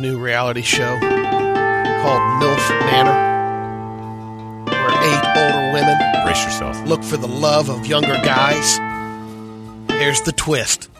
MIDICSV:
0, 0, Header, 1, 3, 480
1, 0, Start_track
1, 0, Key_signature, 0, "minor"
1, 0, Tempo, 500000
1, 10546, End_track
2, 0, Start_track
2, 0, Title_t, "Qanun"
2, 0, Program_c, 0, 107
2, 701, Note_on_c, 0, 69, 62
2, 978, Note_on_c, 0, 67, 60
2, 1055, Note_off_c, 0, 67, 0
2, 1059, Note_on_c, 0, 67, 46
2, 1117, Note_off_c, 0, 67, 0
2, 1121, Note_on_c, 0, 67, 49
2, 1184, Note_off_c, 0, 67, 0
2, 1188, Note_on_c, 0, 67, 44
2, 1262, Note_off_c, 0, 67, 0
2, 1265, Note_on_c, 0, 67, 46
2, 1333, Note_off_c, 0, 67, 0
2, 1336, Note_on_c, 0, 67, 46
2, 1486, Note_off_c, 0, 69, 0
2, 1490, Note_on_c, 0, 69, 60
2, 1771, Note_off_c, 0, 69, 0
2, 1775, Note_on_c, 0, 69, 65
2, 1988, Note_on_c, 0, 72, 72
2, 2314, Note_on_c, 0, 74, 74
2, 2467, Note_off_c, 0, 72, 0
2, 2471, Note_on_c, 0, 72, 71
2, 2542, Note_off_c, 0, 67, 0
2, 2587, Note_on_c, 0, 70, 72
2, 2644, Note_off_c, 0, 69, 0
2, 2694, Note_on_c, 0, 69, 68
2, 2752, Note_off_c, 0, 70, 0
2, 2801, Note_on_c, 0, 67, 67
2, 2927, Note_off_c, 0, 69, 0
2, 2931, Note_on_c, 0, 69, 62
2, 3259, Note_off_c, 0, 74, 0
2, 3485, Note_off_c, 0, 72, 0
2, 4006, Note_off_c, 0, 67, 0
2, 4114, Note_off_c, 0, 69, 0
2, 4483, Note_on_c, 0, 74, 53
2, 4530, Note_on_c, 0, 72, 69
2, 4688, Note_off_c, 0, 74, 0
2, 4692, Note_on_c, 0, 74, 73
2, 4723, Note_on_c, 0, 76, 61
2, 4746, Note_off_c, 0, 74, 0
2, 4750, Note_on_c, 0, 74, 68
2, 4806, Note_off_c, 0, 76, 0
2, 4810, Note_on_c, 0, 76, 72
2, 4916, Note_on_c, 0, 77, 76
2, 4973, Note_off_c, 0, 76, 0
2, 5021, Note_on_c, 0, 79, 80
2, 5136, Note_on_c, 0, 81, 80
2, 5263, Note_off_c, 0, 81, 0
2, 5267, Note_on_c, 0, 81, 83
2, 5544, Note_off_c, 0, 72, 0
2, 5583, Note_off_c, 0, 79, 0
2, 5587, Note_on_c, 0, 79, 78
2, 5695, Note_off_c, 0, 74, 0
2, 5758, Note_off_c, 0, 77, 0
2, 5762, Note_on_c, 0, 77, 77
2, 5891, Note_on_c, 0, 76, 74
2, 5948, Note_off_c, 0, 77, 0
2, 6009, Note_off_c, 0, 81, 0
2, 6013, Note_on_c, 0, 74, 66
2, 6382, Note_off_c, 0, 79, 0
2, 6773, Note_off_c, 0, 76, 0
2, 7078, Note_off_c, 0, 74, 0
2, 7706, Note_on_c, 0, 77, 86
2, 7812, Note_on_c, 0, 76, 82
2, 7819, Note_off_c, 0, 77, 0
2, 7894, Note_off_c, 0, 76, 0
2, 7901, Note_on_c, 0, 74, 62
2, 7926, Note_on_c, 0, 76, 88
2, 7927, Note_off_c, 0, 74, 0
2, 8027, Note_on_c, 0, 74, 81
2, 8046, Note_off_c, 0, 76, 0
2, 8169, Note_on_c, 0, 69, 70
2, 8172, Note_off_c, 0, 74, 0
2, 9225, Note_off_c, 0, 69, 0
2, 9498, Note_on_c, 0, 69, 76
2, 9760, Note_off_c, 0, 69, 0
2, 10546, End_track
3, 0, Start_track
3, 0, Title_t, "Double bass"
3, 0, Program_c, 1, 43
3, 391, Note_on_c, 1, 45, 50
3, 4944, Note_off_c, 1, 45, 0
3, 4950, Note_on_c, 1, 45, 64
3, 9548, Note_off_c, 1, 45, 0
3, 10546, End_track
0, 0, End_of_file